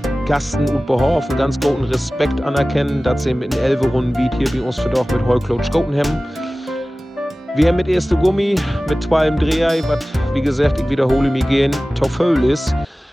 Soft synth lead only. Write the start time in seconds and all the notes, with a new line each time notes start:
0.04 C5
0.53 D5
0.98 F5
1.30 E5
1.62 C5
2.11 D5
2.43 E5
2.57 F5
3.06 F5
3.51 D5
3.69 D5
4.14 F5
4.78 D5
5.09 C5
5.59 D5
6.04 F5
6.36 E5
6.67 C5
7.16 D5
7.48 E5
7.62 F5
8.11 F5
8.57 D5
8.74 D5
9.20 F5
9.83 D5
10.14 C5
10.64 D5
11.09 F5
11.41 E5
11.73 C5
12.22 D5
12.53 E5
12.67 F5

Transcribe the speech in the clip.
Gasten und Behofen ganz großen Respekt anerkennen, dass sie mit den elf Runden wie hier bei uns für doch mit Heulklot Skoten haben. Wir haben mit erste Gummi, mit zweiem Dreher, was wie gesagt, ich wiederhole mich gehen, Toffel ist.